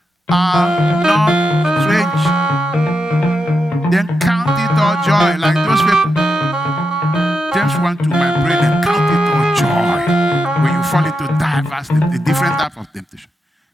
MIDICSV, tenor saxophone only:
0, 0, Header, 1, 2, 480
1, 0, Start_track
1, 0, Tempo, 488599
1, 283, Time_signature, 4, 2, 24, 8
1, 12416, End_track
2, 0, Start_track
2, 0, Title_t, "Tenor saxophone"
2, 0, Program_c, 0, 66
2, 531, Note_on_c, 0, 65, 101
2, 974, Note_off_c, 0, 65, 0
2, 1020, Note_on_c, 0, 63, 96
2, 1124, Note_off_c, 0, 63, 0
2, 1251, Note_on_c, 0, 65, 99
2, 1583, Note_off_c, 0, 65, 0
2, 1611, Note_on_c, 0, 63, 85
2, 1957, Note_on_c, 0, 61, 79
2, 1972, Note_off_c, 0, 63, 0
2, 2200, Note_off_c, 0, 61, 0
2, 2208, Note_on_c, 0, 61, 93
2, 2690, Note_on_c, 0, 58, 75
2, 2705, Note_off_c, 0, 61, 0
2, 3887, Note_off_c, 0, 58, 0
2, 4391, Note_on_c, 0, 61, 84
2, 5058, Note_off_c, 0, 61, 0
2, 5108, Note_on_c, 0, 65, 95
2, 5211, Note_off_c, 0, 65, 0
2, 5343, Note_on_c, 0, 63, 89
2, 5393, Note_off_c, 0, 63, 0
2, 5457, Note_on_c, 0, 63, 86
2, 5571, Note_on_c, 0, 67, 97
2, 5585, Note_off_c, 0, 63, 0
2, 5807, Note_off_c, 0, 67, 0
2, 5814, Note_on_c, 0, 67, 102
2, 5920, Note_off_c, 0, 67, 0
2, 6060, Note_on_c, 0, 63, 94
2, 6388, Note_off_c, 0, 63, 0
2, 6410, Note_on_c, 0, 61, 86
2, 6742, Note_off_c, 0, 61, 0
2, 6784, Note_on_c, 0, 61, 79
2, 6998, Note_off_c, 0, 61, 0
2, 7018, Note_on_c, 0, 63, 86
2, 7347, Note_off_c, 0, 63, 0
2, 7380, Note_on_c, 0, 61, 73
2, 7707, Note_off_c, 0, 61, 0
2, 7992, Note_on_c, 0, 65, 92
2, 8314, Note_off_c, 0, 65, 0
2, 8344, Note_on_c, 0, 65, 100
2, 8669, Note_off_c, 0, 65, 0
2, 8704, Note_on_c, 0, 68, 104
2, 9420, Note_on_c, 0, 65, 90
2, 9434, Note_off_c, 0, 68, 0
2, 9891, Note_off_c, 0, 65, 0
2, 9902, Note_on_c, 0, 65, 99
2, 10264, Note_on_c, 0, 61, 81
2, 10279, Note_off_c, 0, 65, 0
2, 11214, Note_off_c, 0, 61, 0
2, 12069, Note_on_c, 0, 61, 79
2, 12416, Note_off_c, 0, 61, 0
2, 12416, End_track
0, 0, End_of_file